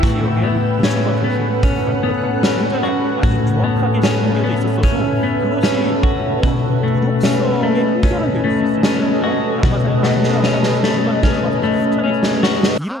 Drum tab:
HH |x---x---x---x---|x---x---x---x---|x---x---x---x---|----------------|
SD |----o-------o---|----o-------o---|----o-------o---|o-ooooo-o----ooo|
BD |o-------o-------|o-------o-----o-|o-------o-------|o-------o-------|